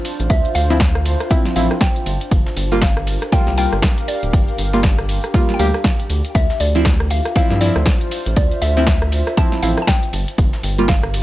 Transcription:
Already playing: analog synth pad D4 F4 C5, synth pluck D5
0.00 analog synth pad F5
0.05 open hi-hat, ride, shaker
0.20 analog synth bass A1, closed hi-hat, shaker
0.30 analog synth bass D2, synth pluck E5, kick, closed hi-hat, ride, shaker
0.45 closed hi-hat, shaker
0.54 analog synth bass D2, synth pluck F5, open hi-hat, ride, shaker
0.70 synth stab F3 C4 E4, snare, closed hi-hat, shaker
0.80 kick, snare, closed hi-hat, ride, shaker
0.95 cross-stick
1.05 open hi-hat, ride, shaker
1.20 cross-stick, closed hi-hat, shaker
1.30 synth stab F3 C4 E4, synth pluck E5, kick, closed hi-hat, ride, shaker
1.45 snare, closed hi-hat
1.56 analog synth bass A1, synth stab F3 C4 E4, synth pluck F5, open hi-hat, ride, shaker
1.71 cross-stick, shaker
1.80 synth pluck G5, kick, snare, closed hi-hat, ride, shaker
1.96 closed hi-hat
2.06 analog synth bass G1, open hi-hat, ride, shaker
2.21 closed hi-hat, shaker
2.32 analog synth bass G1, kick, closed hi-hat, ride, shaker
2.46 snare, closed hi-hat, shaker
2.56 analog synth bass G1, analog synth pad G4, open hi-hat, ride, shaker
2.71 synth stab G3 A#3 F4, closed hi-hat, shaker
2.78 analog synth pad A#4, snare
2.82 synth pluck F5, kick, snare, closed hi-hat, ride, shaker
2.97 cross-stick
3.07 open hi-hat, ride, shaker
3.16 analog synth pad F5
3.22 cross-stick, closed hi-hat, shaker
3.32 synth stab G3 A#3 F4, synth pluck G5, kick, closed hi-hat, open hi-hat, shaker
3.47 analog synth bass C2, snare, closed hi-hat
3.57 synth stab G3 A#3 F4, synth pluck G5, open hi-hat, ride, shaker
3.72 analog synth bass G1, cross-stick, shaker
3.82 kick, snare, closed hi-hat, ride, shaker
3.98 closed hi-hat
4.08 synth pluck D5, open hi-hat, ride, shaker
4.23 analog synth bass D1, closed hi-hat, shaker
4.33 analog synth bass G1, kick, closed hi-hat, ride, shaker
4.47 closed hi-hat, shaker
4.58 analog synth bass G1, open hi-hat, ride, shaker
4.73 synth stab G3 A#3 F4, snare, closed hi-hat, shaker
4.83 kick, snare, closed hi-hat, ride, shaker
4.99 cross-stick, shaker
5.09 open hi-hat, ride, shaker
5.24 cross-stick, closed hi-hat, shaker
5.34 synth stab G3 A#3 F4, kick, closed hi-hat, ride, shaker
5.49 snare, closed hi-hat, shaker
5.54 synth pluck G5
5.59 analog synth bass D2, synth stab G3 A#3 G4, synth pluck F5, open hi-hat, ride, shaker
5.74 cross-stick, shaker
5.84 kick, snare, closed hi-hat, ride, shaker
6.00 closed hi-hat
6.10 analog synth bass D2, open hi-hat, ride, shaker
6.25 closed hi-hat, shaker
6.35 analog synth bass D2, synth pluck E5, kick, closed hi-hat, ride, shaker
6.50 snare, closed hi-hat, shaker
6.60 analog synth bass D2, synth pluck D5, open hi-hat, ride, shaker
6.75 synth stab F3 C4 E4, closed hi-hat, shaker
6.83 analog synth pad F4, kick, snare, closed hi-hat, ride, shaker
7.00 cross-stick
7.10 synth pluck F5, open hi-hat, ride, shaker
7.25 analog synth pad C5, cross-stick, closed hi-hat, shaker
7.36 synth stab F3 C4 E4, synth pluck F5, kick, closed hi-hat, open hi-hat, shaker
7.50 analog synth bass G2, snare, closed hi-hat
7.61 synth stab F3 C4 E4, synth pluck D5, open hi-hat, ride, shaker
7.76 analog synth bass D2, cross-stick, shaker
7.86 kick, snare, closed hi-hat, ride, shaker
8.01 closed hi-hat
8.06 analog synth pad E5
8.11 open hi-hat, ride, shaker
8.26 analog synth bass A1, closed hi-hat, shaker
8.37 analog synth bass D2, synth pluck D5, kick, closed hi-hat, ride, shaker
8.52 closed hi-hat, shaker
8.62 analog synth bass D2, synth pluck E5, open hi-hat, ride, shaker
8.76 synth stab F3 C4 E4, snare, closed hi-hat, shaker
8.87 kick, snare, closed hi-hat, ride, shaker
9.02 cross-stick
9.12 open hi-hat, ride, shaker
9.27 cross-stick, closed hi-hat, shaker
9.37 synth stab F3 C4 E4, synth pluck A5, kick, closed hi-hat, ride, shaker
9.52 snare, closed hi-hat
9.63 analog synth bass A1, synth stab F3 C4 E4, synth pluck F5, open hi-hat, ride, shaker
9.77 cross-stick, shaker
9.82 synth pluck A5
9.87 synth pluck G5, kick, snare, closed hi-hat, ride, shaker
10.03 closed hi-hat
10.13 analog synth bass G1, open hi-hat, ride, shaker
10.28 closed hi-hat, shaker
10.38 analog synth bass G1, kick, closed hi-hat, ride, shaker
10.42 analog synth pad A#4
10.53 analog synth pad G4, snare, closed hi-hat, shaker
10.63 analog synth bass G1, open hi-hat, ride, shaker
10.78 synth stab G3 A#3 F4, closed hi-hat, shaker
10.85 analog synth pad F5, synth pluck F5, kick, snare, closed hi-hat, ride, shaker
11.03 cross-stick
11.14 open hi-hat, ride, shaker

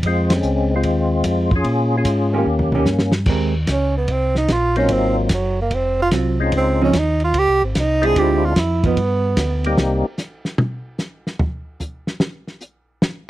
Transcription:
0.03 tonewheel organ F2 G#3, kick, ride
0.07 tonewheel organ C4 F4
0.30 snare, ride
0.36 tonewheel organ G#3 C#4
0.43 tonewheel organ C#2, hi-hat pedal
0.76 tonewheel organ G#3 C4 F4
0.83 tonewheel organ D#2, kick, ride
1.24 tonewheel organ F2, kick, hi-hat pedal, ride
1.51 kick
1.56 tonewheel organ C#4 F4 G#4
1.64 tonewheel organ A#2, kick, ride
1.97 tonewheel organ C#4 F4 G#4
2.05 tonewheel organ G#2, kick, hi-hat pedal, ride
2.33 hollow-body jazz guitar D#3 A#3 C#4 G4
2.38 tonewheel organ A#3 C#4 G4
2.46 tonewheel organ D#2
2.59 floor tom
2.72 hollow-body jazz guitar D#3 A#3 C#4 G4, floor tom
2.85 tonewheel organ G2, snare, hi-hat pedal
2.99 snare
3.12 snare
3.26 tonewheel organ D#2, hollow-body jazz guitar G#3 C4 G4 A#4, kick, crash
3.67 tonewheel organ C#2, kick, snare, hi-hat pedal, ride
3.71 tenor saxophone C#4
3.97 tenor saxophone B3
4.07 tonewheel organ C2, tenor saxophone C4, kick, ride
4.35 tenor saxophone D#4, snare
4.48 tonewheel organ A#1, kick, snare, hi-hat pedal, ride
4.52 tenor saxophone F4
4.76 tonewheel organ F#3 A#3 C4 D#4 F4, tenor saxophone C#4, ride
4.89 tonewheel organ G#1, tenor saxophone C4, kick, ride
5.18 tenor saxophone D#3
5.29 tonewheel organ F#1, kick, snare, hi-hat pedal, ride
5.33 tenor saxophone F#3
5.61 tenor saxophone A#3
5.71 tonewheel organ F1, tenor saxophone C4, kick, ride
6.02 tenor saxophone F4
6.11 tonewheel organ C2, hollow-body jazz guitar F#3 C4 F4, kick, snare, hi-hat pedal, ride
6.40 tonewheel organ G#3 C4 C#4 D#4 F4
6.52 tonewheel organ C#2, kick, ride
6.57 tenor saxophone C4
6.81 hollow-body jazz guitar F3 C4 D#4, tenor saxophone C#4
6.93 tonewheel organ D#2, kick, snare, hi-hat pedal, ride
6.98 tenor saxophone D#4
7.20 tenor saxophone F4, ride
7.34 tonewheel organ C#2, kick, ride
7.38 tenor saxophone G4
7.48 tonewheel organ C2
7.62 tonewheel organ G#1, tenor saxophone C4
7.75 tonewheel organ C2, kick, snare, hi-hat pedal, ride
7.79 tenor saxophone D#4
8.02 tonewheel organ G#3 C4 D4 E4 F4, tenor saxophone G#4, ride
8.16 tonewheel organ D2, hollow-body jazz guitar D3 G#3 C4 F4, tenor saxophone G4, kick, ride
8.45 tenor saxophone F4
8.56 tonewheel organ F2, tenor saxophone E4, kick, snare, hi-hat pedal, ride
8.84 hollow-body jazz guitar F3 B3 D#4, tenor saxophone B3, kick, ride
8.97 tonewheel organ G2, kick, ride
9.37 tonewheel organ D2, kick, snare, hi-hat pedal, ride
9.64 tonewheel organ G3 A#3 C4 D#4 G4, ride
9.77 tonewheel organ C2, snare
10.18 snare, hi-hat pedal
10.45 snare
10.58 high tom
10.98 snare, hi-hat pedal
11.27 snare
11.39 floor tom
11.80 floor tom, hi-hat pedal
12.07 snare
12.20 snare
12.47 snare
12.61 hi-hat pedal
13.02 snare

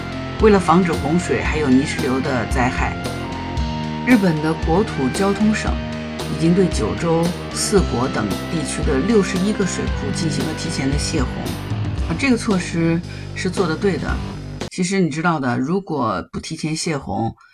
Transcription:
Already playing: fingered electric bass F1, distorted electric guitar F2 C3 F3, harmonica F5
0.12 distorted electric guitar F2 C3 F3, harmonica E5, ride
0.39 fingered electric bass F1, distorted electric guitar F2 C3 F3, kick, ride
0.65 fingered electric bass F1, harmonica F5, ride
0.81 snare
0.92 fingered electric bass F1, distorted electric guitar F2 C3 F3, snare, ride, tambourine
1.19 fingered electric bass F1, distorted electric guitar F2 C3 F3, ride
1.40 harmonica A5
1.44 fingered electric bass F1, distorted electric guitar F2 C3 F3, kick, ride
1.72 ride
1.82 harmonica G5
1.97 fingered electric bass F1, distorted electric guitar F2 C3 F3, snare, ride, tambourine
2.24 distorted electric guitar F2 C3 F3, harmonica F5, ride
2.50 fingered electric bass F1, distorted electric guitar F2 C3 F3, kick, ride
2.77 fingered electric bass F1, kick, ride
3.02 fingered electric bass F1, distorted electric guitar F2 C3 F3, snare, ride, tambourine
3.26 fingered electric bass F1, harmonica A#5
3.31 distorted electric guitar F2 C3 F3, ride
3.57 fingered electric bass D#2, distorted electric guitar D#3 A#3, kick, crash
3.62 distorted electric guitar D#4
3.83 ride
4.09 fingered electric bass D#2, distorted electric guitar D#3 A#3, snare, ride, tambourine
4.14 distorted electric guitar D#4
4.36 distorted electric guitar D#3 A#3 D#4, ride
4.59 fingered electric bass D#2, harmonica A5, kick, ride
4.64 distorted electric guitar D#3 A#3 D#4
4.87 fingered electric bass D#2, harmonica G5, ride
5.14 fingered electric bass D#2, distorted electric guitar D#3 A#3 D#4, snare, ride, tambourine
5.39 fingered electric bass D#2, distorted electric guitar D#3, harmonica D#5, ride
5.44 distorted electric guitar A#3 D#4
5.67 fingered electric bass D#2, distorted electric guitar D#3 A#3 D#4, kick, ride
5.92 ride
6.19 fingered electric bass D#2, distorted electric guitar D#3 A#3 D#4, snare, ride, tambourine
6.45 distorted electric guitar D#3 A#3 D#4, ride
6.71 fingered electric bass D#2, distorted electric guitar D#3 A#3 D#4, kick, ride
6.97 fingered electric bass D#2, ride
7.23 fingered electric bass D#2, distorted electric guitar D#3 A#3 D#4, snare, ride, tambourine
7.50 fingered electric bass D2, distorted electric guitar D#3 A#3 D#4, harmonica E5, ride
7.76 fingered electric bass C2, distorted electric guitar C3 G3 C4, kick, crash
8.04 ride
8.29 fingered electric bass C2, distorted electric guitar C3 G3 C4, snare, ride, tambourine
8.54 distorted electric guitar C3 G3 C4, ride
8.82 fingered electric bass C2, distorted electric guitar C3 G3 C4, harmonica A4 B4 D5, kick, ride
9.08 fingered electric bass C2, ride
9.24 snare
9.33 fingered electric bass C2, distorted electric guitar C3 G3 C4, snare, ride, tambourine
9.39 harmonica C5
9.60 fingered electric bass C2, distorted electric guitar C3 G3 C4, ride
9.86 fingered electric bass G1, distorted electric guitar G2 D3 G3, kick, ride
9.94 harmonica B4
10.13 ride
10.38 fingered electric bass G1, distorted electric guitar G2 D3 G3, snare, ride, tambourine
10.65 distorted electric guitar G2 D3 G3, ride
10.92 fingered electric bass G1, distorted electric guitar G2 D3 G3, kick, ride
11.18 fingered electric bass G1, kick, ride
11.44 fingered electric bass G1, distorted electric guitar G2 D3 G3, snare, tambourine
11.70 fingered electric bass G1, distorted electric guitar G2 D3 G3, mid tom
11.85 floor tom
11.97 fingered electric bass G1, distorted electric guitar G2 D3, kick, open hi-hat
12.02 distorted electric guitar G3
12.50 fingered electric bass G1, snare, open hi-hat
13.03 fingered electric bass G1, open hi-hat
13.55 fingered electric bass B1, snare, open hi-hat
13.82 fingered electric bass G1
13.97 snare
14.08 fingered electric bass G1, distorted electric guitar G2 D3 G3, kick, open hi-hat
14.34 fingered electric bass G1
14.60 fingered electric bass G1, snare, open hi-hat

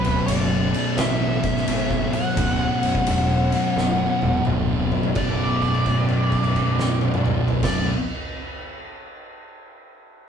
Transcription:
Already playing: distorted electric guitar B1 F#2 B2, lead electric guitar B4
0.04 fingered electric bass D1, ride
0.26 fingered electric bass F#1, lead electric guitar D5, ride
0.73 distorted electric guitar F#2 B2, ride
0.77 distorted electric guitar B1
0.97 fingered electric bass A1, lead electric guitar E5, snare, ride
1.43 kick, ride
1.57 snare
1.68 fingered electric bass G#1, ride
1.90 kick
2.13 lead electric guitar F#5, ride
2.36 fingered electric bass D1, distorted electric guitar B1 F#2 B2, kick, ride
2.83 fingered electric bass B0, ride
2.95 kick
3.07 fingered electric bass E1, ride
3.52 distorted electric guitar B1 F#2 B2, ride
3.76 fingered electric bass B0, snare
4.22 fingered electric bass E1, high tom
4.33 high tom
4.45 fingered electric bass D1, mid tom
4.92 floor tom
5.03 floor tom
5.15 fingered electric bass B0, distorted electric guitar B1 F#2 B2, lead electric guitar D5, kick, crash
5.62 kick, crash
5.74 crash
5.86 kick, crash
6.09 crash
6.32 kick, crash
6.44 crash
6.56 kick, crash
6.79 snare
7.01 high tom
7.14 mid tom
7.26 mid tom
7.48 floor tom
7.62 fingered electric bass B0, distorted electric guitar B1 F#2, lead electric guitar D5, kick, snare, crash
7.66 distorted electric guitar B2

